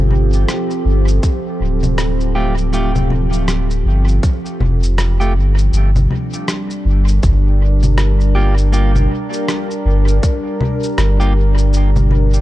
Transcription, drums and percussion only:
0.11 low conga medium
0.33 cabasa soft
0.48 cross-stick medium
0.48 cabasa soft
0.70 cabasa soft
1.08 cabasa soft
1.23 kick medium
1.23 cabasa soft
1.83 low conga medium
1.83 cabasa soft
1.98 cross-stick medium
1.98 cabasa medium
2.20 cabasa soft
2.58 cabasa soft
2.73 cabasa medium
2.95 low conga medium
2.95 cabasa soft
3.10 low conga medium
3.33 cabasa soft
3.48 cross-stick medium
3.48 cabasa soft
3.70 cabasa soft
4.08 cabasa soft
4.23 kick loud
4.23 cabasa medium
4.46 cabasa soft
4.61 low conga medium
4.83 cabasa soft
4.98 cross-stick medium
4.98 cabasa medium
5.21 cabasa soft
5.58 cabasa soft
5.73 cabasa medium
5.96 low conga medium
5.96 cabasa soft
6.11 low conga medium
6.33 cabasa soft
6.48 cross-stick medium
6.48 cabasa medium
6.70 cabasa soft
7.08 cabasa soft
7.23 kick loud
7.23 cabasa medium
7.83 low conga medium
7.83 cabasa soft
7.98 cross-stick medium
7.98 cabasa medium
8.21 cabasa soft
8.58 cabasa soft
8.73 cabasa medium
8.96 low conga medium
8.96 cabasa soft
9.33 cabasa soft
9.48 cross-stick medium
9.48 cabasa medium
9.71 cabasa soft
10.08 cabasa soft
10.23 kick loud
10.23 cabasa medium
10.61 low conga medium
10.83 cabasa soft
10.98 cross-stick medium
10.98 cabasa medium
11.21 cabasa soft
11.58 cabasa soft
11.73 cabasa medium
11.96 low conga medium
11.96 cabasa soft
12.11 low conga medium
12.33 cabasa soft

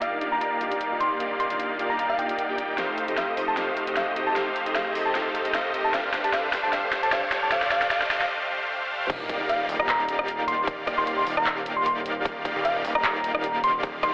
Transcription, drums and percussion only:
0.02 closed hi-hat medium
0.21 closed hi-hat medium
0.41 closed hi-hat medium
0.61 closed hi-hat medium
0.72 closed hi-hat medium
0.81 closed hi-hat medium
1.01 closed hi-hat medium
1.20 closed hi-hat medium
1.40 closed hi-hat medium
1.50 closed hi-hat medium
1.60 closed hi-hat medium
1.79 closed hi-hat medium
1.99 closed hi-hat medium
2.19 closed hi-hat medium
2.29 closed hi-hat medium
2.39 closed hi-hat medium
2.58 closed hi-hat medium
2.78 snare soft
2.78 closed hi-hat medium
2.98 closed hi-hat medium
3.08 closed hi-hat medium
3.17 snare soft
3.17 closed hi-hat medium
3.37 open hi-hat medium
3.57 snare medium
3.57 closed hi-hat medium
3.77 closed hi-hat medium
3.87 closed hi-hat medium
3.97 snare medium
3.97 closed hi-hat medium
4.16 closed hi-hat medium
4.36 snare medium
4.36 closed hi-hat medium
4.56 closed hi-hat medium
4.66 closed hi-hat medium
4.76 snare medium
4.76 closed hi-hat medium
4.95 open hi-hat medium
5.15 snare medium
5.15 closed hi-hat medium
5.35 closed hi-hat medium
5.45 closed hi-hat medium
5.54 snare medium
5.54 closed hi-hat medium
5.74 closed hi-hat medium
5.94 snare medium
5.94 closed hi-hat medium
6.14 snare medium
6.14 closed hi-hat medium
6.24 closed hi-hat medium
6.33 snare medium
6.33 closed hi-hat medium
6.53 snare medium
6.53 open hi-hat loud
6.73 snare medium
6.73 closed hi-hat medium
6.93 snare medium
6.93 closed hi-hat medium
7.03 closed hi-hat medium
7.12 snare medium
7.12 closed hi-hat medium
7.32 snare medium
7.32 closed hi-hat medium
7.52 snare medium
7.52 closed hi-hat medium
7.62 snare medium
7.71 snare medium
7.71 closed hi-hat medium
7.82 snare medium
7.82 closed hi-hat medium
7.91 snare loud
7.91 closed hi-hat medium
8.02 snare medium
8.11 snare loud
8.11 open hi-hat loud
8.21 snare medium
9.10 kick loud
9.10 closed hi-hat medium
9.10 crash loud
9.29 kick medium
9.29 closed hi-hat medium
9.49 closed hi-hat medium
9.69 open hi-hat medium
9.80 cross-stick medium
9.89 clap loud
9.89 closed hi-hat medium
10.09 closed hi-hat medium
10.19 cross-stick medium
10.28 closed hi-hat medium
10.48 closed hi-hat medium
10.67 kick loud
10.67 closed hi-hat medium
10.87 kick medium
10.87 cross-stick medium
10.87 closed hi-hat medium
11.07 closed hi-hat medium
11.27 open hi-hat medium
11.37 cross-stick medium
11.46 clap loud
11.46 closed hi-hat medium
11.66 closed hi-hat medium
11.86 closed hi-hat medium
12.06 closed hi-hat medium
12.25 kick loud
12.25 closed hi-hat medium
12.45 kick medium
12.45 closed hi-hat medium
12.65 closed hi-hat medium
12.85 open hi-hat medium
12.95 cross-stick medium
13.04 clap loud
13.04 closed hi-hat medium
13.24 closed hi-hat medium
13.35 cross-stick medium
13.44 closed hi-hat medium
13.64 closed hi-hat medium
13.83 kick loud
13.83 closed hi-hat medium
14.03 kick medium
14.03 cross-stick medium
14.03 closed hi-hat medium

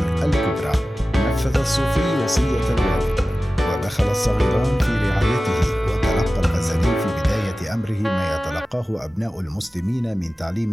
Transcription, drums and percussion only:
0.17 closed hi-hat soft
0.32 kick medium
0.32 closed hi-hat medium
0.57 closed hi-hat soft
0.74 kick loud
0.74 closed hi-hat medium
0.97 closed hi-hat medium
1.14 kick medium
1.14 closed hi-hat medium
1.37 closed hi-hat medium
1.55 kick loud
1.55 cross-stick loud
1.55 closed hi-hat loud
1.78 closed hi-hat soft
1.94 kick medium
1.94 open hi-hat medium
2.19 closed hi-hat medium
2.37 kick loud
2.37 closed hi-hat medium
2.62 closed hi-hat medium
2.77 kick loud
2.77 closed hi-hat medium
3.00 closed hi-hat medium
3.17 kick loud
3.17 cross-stick loud
3.17 closed hi-hat medium
3.42 closed hi-hat soft
3.58 kick loud
3.58 closed hi-hat medium
3.82 closed hi-hat soft
3.99 kick loud
3.99 closed hi-hat medium
4.23 closed hi-hat medium
4.40 kick medium
4.40 closed hi-hat medium
4.64 closed hi-hat medium
4.80 kick loud
4.80 cross-stick loud
4.80 closed hi-hat medium
5.04 closed hi-hat soft
5.20 kick medium
5.20 open hi-hat medium
5.45 closed hi-hat medium
5.62 kick loud
5.62 closed hi-hat medium
5.87 closed hi-hat medium
6.03 kick medium
6.03 closed hi-hat medium
6.26 closed hi-hat medium
6.42 kick medium
6.42 cross-stick loud
6.42 closed hi-hat medium
6.68 closed hi-hat medium
6.83 kick medium
6.83 closed hi-hat medium
7.08 closed hi-hat soft
7.25 kick loud
7.25 crash medium

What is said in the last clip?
الكبرى نفذ الصوفي وصية الوالد ودخل الصغيران في رعايته وتلقى الغزالي في بداية أمره ما يتلقاه أبناء المسلمين من تعليم